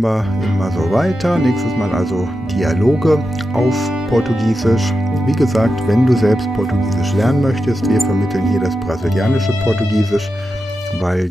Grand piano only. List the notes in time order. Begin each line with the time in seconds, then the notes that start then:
0.21 G2
0.78 D3
1.35 B3 D4 G4
1.92 B3
2.47 G2
3.02 D3
3.57 B3 D4 G4
4.10 B3
4.62 G2
5.12 D3
5.64 B3 D4 G4
6.15 B3
6.70 G2
7.25 D3
7.82 B3 D4 G4
8.43 B3
9.03 G2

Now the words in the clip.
wir immer so weiter. Nächstes Mal also Dialoge auf Portugiesisch. Wie gesagt, wenn du selbst Portugiesisch lernen möchtest, wir vermitteln hier das brasilianische Portugiesisch, weil